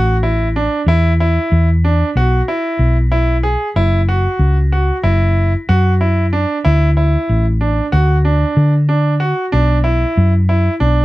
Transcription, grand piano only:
0.00 0.15 F#4 medium
0.23 0.47 E4 medium
0.56 0.80 D4 medium
0.88 1.12 E4 medium
1.20 1.68 E4 medium
1.84 2.08 D4 medium
2.17 2.40 F#4 medium
2.48 2.96 E4 medium
3.12 3.35 E4 medium
3.43 3.67 G#4 medium
3.76 4.00 E4 medium
4.09 4.56 F#4 medium
4.72 4.96 F#4 medium
5.03 5.51 E4 medium
5.69 5.92 F#4 medium
6.01 6.24 E4 medium
6.33 6.56 D4 medium
6.65 6.88 E4 medium
6.97 7.44 E4 medium
7.61 7.85 D4 medium
7.92 8.16 F#4 medium
8.25 8.72 D4 medium
8.89 9.13 D4 medium
9.20 9.44 F#4 medium
9.52 9.76 D4 medium
9.84 10.32 E4 medium
10.49 10.73 E4 medium
10.80 11.05 D4 medium

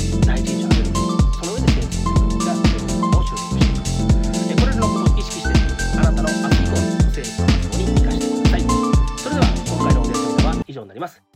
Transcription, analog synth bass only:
0.00 0.28 F1 medium
0.37 0.43 F1 medium
0.71 1.01 F1 medium
1.19 1.28 F1 medium
1.58 1.86 C2 medium
1.92 2.22 F1 medium
2.30 2.36 F1 medium
2.64 2.94 F1 loud
3.13 3.22 F1 loud
3.51 3.79 C2 medium
3.85 4.15 F1 medium
4.24 4.30 F1 medium
4.58 4.88 F1 loud
5.06 5.15 F1 loud
5.45 5.73 C2 medium
5.79 6.09 F1 medium
6.17 6.23 F1 medium
6.51 6.81 F2 loud
7.00 7.09 A#1 medium
7.38 7.66 F2 medium
7.72 8.02 A#1 medium
8.11 8.17 A#1 medium
8.45 8.75 A#1 medium
8.93 9.02 A#1 loud
9.32 9.60 F2 medium
9.66 9.96 A#1 medium
10.04 10.11 A#1 medium
10.38 10.62 A#1 loud

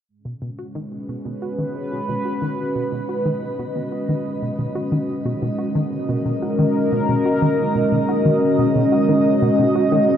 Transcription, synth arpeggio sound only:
0.25 0.34 B2 medium
0.42 0.50 B2 medium
0.59 0.67 F#4 medium
0.75 0.80 D#3 medium
1.09 1.17 B2 medium
1.25 1.34 B2 medium
1.42 1.50 F#4 medium
1.59 1.64 D#3 medium
1.92 2.00 B2 medium
2.09 2.17 B2 medium
2.25 2.34 F#4 medium
2.42 2.47 D#3 medium
2.75 2.84 B2 medium
2.92 3.00 B2 medium
3.09 3.17 F#4 medium
3.26 3.30 D#3 medium
3.59 3.67 B2 medium
3.76 3.84 B2 medium
3.92 4.00 F#4 medium
4.09 4.14 D#3 medium
4.42 4.50 B2 medium
4.59 4.67 B2 medium
4.75 4.84 F#4 medium
4.92 4.97 D#3 medium
5.25 5.34 B2 medium
5.42 5.50 B2 medium
5.59 5.67 F#4 medium
5.75 5.80 D#3 medium
6.09 6.17 B2 medium
6.25 6.34 B2 medium
6.42 6.51 F#4 medium
6.59 6.64 D#3 medium
6.92 7.00 B2 medium
7.09 7.17 B2 medium
7.25 7.34 F#4 medium
7.42 7.47 D#3 medium
7.75 7.84 B2 medium
7.92 8.00 B2 medium
8.09 8.17 F#4 medium
8.25 8.30 D#3 medium
8.59 8.67 B2 medium
8.75 8.84 B2 medium
8.92 9.00 F#4 medium
9.09 9.14 D#3 medium
9.42 9.50 B2 medium
9.59 9.67 B2 medium
9.75 9.84 F#4 medium
9.92 9.97 D#3 medium

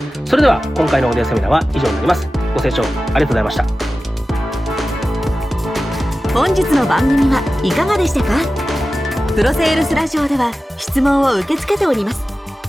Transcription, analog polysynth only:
0.39 0.66 A3 medium
0.39 0.66 D4 medium
0.39 0.66 F4 medium
0.39 0.66 A4 medium
0.76 0.94 A3 medium
0.76 0.94 D4 medium
0.76 0.94 F4 medium
0.76 0.94 A4 medium
1.00 1.54 A3 medium
1.00 1.54 D4 medium
1.00 1.54 F4 medium
1.00 1.54 A4 medium
1.73 2.18 A3 medium
1.73 2.18 D4 medium
1.73 2.18 F4 medium
1.73 2.18 G4 medium
2.34 2.61 A3 medium
2.34 2.61 C#4 medium
2.34 2.61 E4 medium
2.34 2.61 A4 loud
2.71 2.89 A3 medium
2.71 2.89 C#4 medium
2.71 2.89 E4 medium
2.71 2.89 A4 medium
2.95 3.67 A3 medium
2.95 3.67 C#4 medium
2.95 3.67 E4 medium
2.95 3.67 A4 medium
4.29 4.56 A3 medium
4.29 4.56 C#4 medium
4.29 4.56 E4 medium
4.29 4.56 G4 medium
4.66 4.84 A3 medium
4.66 4.84 C#4 medium
4.66 4.84 E4 medium
4.66 4.84 A4 medium
4.90 5.44 A3 medium
4.90 5.44 C#4 medium
4.90 5.44 E4 medium
4.90 5.44 A4 medium
5.63 6.09 A3 medium
5.63 6.09 C#4 medium
5.63 6.09 E4 medium
5.63 6.09 A4 medium
6.24 6.51 A3 medium
6.24 6.52 D4 medium
6.24 6.52 F4 medium
6.24 6.52 A4 medium
6.61 6.79 A3 medium
6.61 6.79 D4 medium
6.61 6.79 F4 medium
6.61 6.79 A4 medium
6.85 7.58 A3 medium
6.85 7.58 D4 medium
6.85 7.58 F4 medium
6.85 7.58 A4 medium
8.20 8.47 A3 medium
8.20 8.47 D4 medium
8.20 8.47 F4 medium
8.20 8.47 A4 medium
8.56 8.74 A3 medium
8.56 8.74 D4 medium
8.56 8.74 F4 medium
8.56 8.74 A4 loud
8.81 9.35 A3 medium
8.81 9.35 D4 medium
8.81 9.35 F4 medium
8.81 9.35 A4 loud
9.54 9.99 A3 medium
9.54 9.99 D4 medium
9.54 9.99 F4 medium
9.54 9.99 A4 medium

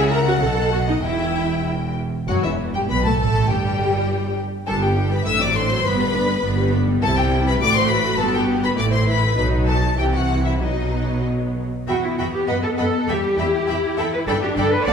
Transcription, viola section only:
0.00 0.12 G#4 medium
0.12 0.18 A#4 medium
0.27 0.33 F#4 medium
0.41 0.71 A4 medium
0.72 0.78 F#4 medium
0.88 0.94 D#4 medium
1.03 1.65 E4 medium
2.28 2.43 F#3 medium
2.44 2.75 E3 medium
2.74 2.80 G3 soft
2.89 2.95 B3 medium
3.05 3.18 A3 medium
3.19 3.48 A3 medium
3.50 4.38 G3 medium
4.68 4.81 G3 medium
4.68 4.81 D4 soft
4.82 4.96 B3 soft
4.82 4.96 G4 soft
4.96 5.11 G3 soft
4.96 5.11 D4 soft
5.12 5.26 B3 soft
5.12 5.26 G4 soft
5.25 5.39 A3 soft
5.25 5.39 D4 soft
5.41 5.55 F#3 soft
5.41 5.55 C4 soft
5.55 5.70 A3 soft
5.55 5.70 D4 soft
5.70 5.85 F#3 soft
5.70 5.85 C4 soft
5.85 5.98 B3 medium
5.85 5.99 D4 medium
5.99 6.14 G3 soft
5.99 6.13 B3 medium
6.14 6.27 B3 soft
6.14 6.29 D4 soft
6.28 6.44 G3 soft
6.28 6.42 B3 soft
6.43 6.57 B3 soft
6.43 6.57 D4 soft
6.58 6.73 G3 soft
6.58 6.70 B3 medium
6.71 6.86 B3 medium
6.71 6.87 D4 soft
6.87 7.00 G3 soft
6.87 7.02 B3 soft
7.02 7.56 G3 medium
7.02 7.56 E4 medium
7.60 8.19 A3 medium
7.60 8.77 F#4 soft
8.19 8.77 B3 medium
8.77 9.37 A3 soft
8.77 9.37 E4 soft
9.36 9.94 F#3 medium
9.36 9.93 D#4 medium
9.98 10.61 E3 soft
9.98 10.61 E4 soft
10.61 11.67 F#3 soft
10.61 11.67 B3 soft
11.88 13.04 B3 medium
13.08 13.38 G3 medium
13.39 14.28 E4 medium
14.28 14.85 D4 medium
14.86 14.93 A3 medium

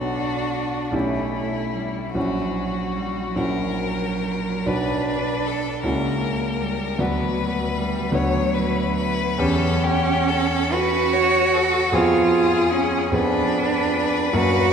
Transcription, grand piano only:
0.00 0.89 B1 soft
0.00 0.89 B3 soft
0.00 0.89 D4 soft
0.00 0.89 F#4 soft
0.92 2.11 B1 soft
0.92 2.11 C#4 soft
0.92 2.11 E4 soft
0.92 2.12 G4 soft
2.14 3.32 A#1 soft
2.14 3.32 C#4 soft
2.14 3.33 E4 soft
2.14 3.33 F#4 soft
3.36 4.63 A#1 soft
3.36 4.63 C#4 soft
3.36 4.63 E4 soft
3.36 4.63 F#4 soft
4.66 5.80 B1 soft
4.66 5.80 D4 soft
4.66 5.81 F#4 soft
5.83 6.95 C#2 soft
5.83 6.96 C#4 soft
5.83 6.96 E4 soft
5.83 6.96 F#4 soft
6.99 8.10 D2 soft
6.99 8.10 B3 soft
6.99 8.10 D4 soft
6.99 8.11 F#4 soft
8.12 9.36 D2 soft
8.12 9.36 B3 soft
8.12 9.36 D4 soft
8.12 9.37 F#4 soft
9.38 11.89 E2 soft
9.38 11.89 B3 soft
9.38 11.89 C#4 soft
9.38 11.89 G4 soft
11.92 13.09 F2 medium
11.92 13.09 B3 soft
11.92 13.09 G#4 soft
13.12 14.31 F2 soft
13.12 14.31 B3 soft
13.12 14.31 G#4 soft
14.33 14.72 F#2 soft
14.33 14.72 A#3 soft
14.33 14.72 C#4 soft
14.33 14.72 F#4 soft

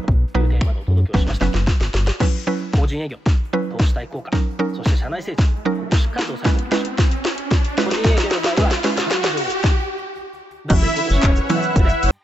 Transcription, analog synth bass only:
0.08 0.25 B1 medium
0.34 0.60 B1 loud
0.88 1.05 F#2 medium
1.14 1.22 F#1 loud
1.27 1.36 G#1 medium
1.41 1.49 F#1 medium
1.54 1.71 F#1 medium
1.80 1.89 G#1 medium
1.94 2.11 G1 medium
10.70 10.87 F#1 loud
11.10 11.18 F#1 loud
11.23 11.40 E1 medium
11.76 11.93 F#1 loud
12.03 12.11 F#1 medium

